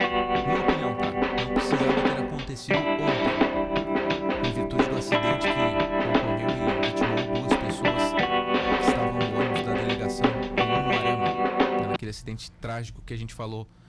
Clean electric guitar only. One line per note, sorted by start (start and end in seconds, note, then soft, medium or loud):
0.00 2.34 G3 medium
0.00 2.36 B3 medium
0.04 2.38 F#4 medium
2.71 5.07 G3 medium
2.71 5.09 D4 medium
2.77 5.10 E4 medium
5.12 5.43 G3 medium
5.12 5.43 D4 medium
5.12 5.44 E4 medium
5.44 7.80 G3 medium
5.44 7.82 D4 medium
5.50 7.83 E4 medium
7.85 8.15 G3 medium
7.85 8.16 D4 medium
7.85 8.17 E4 medium
8.17 10.53 G3 medium
8.17 10.55 B3 medium
8.23 10.56 F#4 medium
10.58 10.88 G3 medium
10.58 10.89 B3 medium
10.58 10.90 F#4 medium
10.90 11.96 G3 medium
10.90 11.96 B3 medium
10.96 11.96 F#4 loud